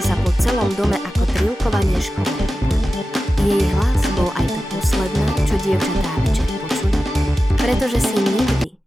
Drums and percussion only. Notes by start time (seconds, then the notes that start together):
0.04 ride
0.26 kick, ride
0.39 kick
0.48 snare, clap, ride
0.61 snare
0.71 ride
0.84 snare
0.93 ride
1.15 kick, ride
1.28 snare
1.37 clap, ride
1.60 snare, ride
1.73 snare
1.82 kick, ride
1.95 snare
2.04 ride
2.26 snare, clap, ride
2.39 snare
2.49 snare, ride
2.71 kick, ride
2.84 snare
2.93 ride
3.15 snare, clap, ride
3.28 kick
3.38 snare, ride
3.50 snare
3.60 ride
3.82 kick, ride
3.95 kick
4.04 snare, clap, ride
4.17 snare
4.26 ride
4.39 snare
4.48 ride
4.71 ride
4.83 kick
4.93 snare, clap, open hi-hat
5.06 ride
5.15 snare, ride
5.28 snare
5.37 kick, ride
5.50 snare
5.59 ride
5.81 snare, clap, ride
5.95 snare
6.04 snare, ride
6.26 kick, ride
6.39 snare
6.48 ride
6.70 snare, clap, ride
6.83 kick
6.93 snare, ride
7.06 snare
7.15 ride
7.37 kick, ride
7.50 kick
7.59 snare, clap, ride
7.72 snare
7.82 snare, ride
7.95 snare
8.04 snare, ride
8.17 snare, ride
8.26 snare, ride
8.39 snare, ride
8.48 snare, clap, ride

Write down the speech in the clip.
sa po celom dome ako trilkovanie škovránka. Jej hlas bol aj to posledné, čo dievčatá večer počuli, pretože si nikdy